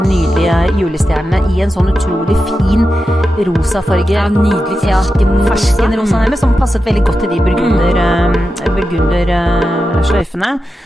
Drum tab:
CC |x---------------|----------------|----------------|----------------|
SD |--r-r--r----r---|----r-rr----r---|--r-r--r----r---|----r-rr----r--r|
BD |o--o--o-o--o----|o-----o-------o-|o--o--o-o--o----|----------------|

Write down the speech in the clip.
nydelige julestjernene i en sånn utrolig fin rosa farge. Ja, nydelig ferskenrosa. Ja, ferskenrosa Mm. som passet veldig godt til de burgunder, uh, burgundersløyfene.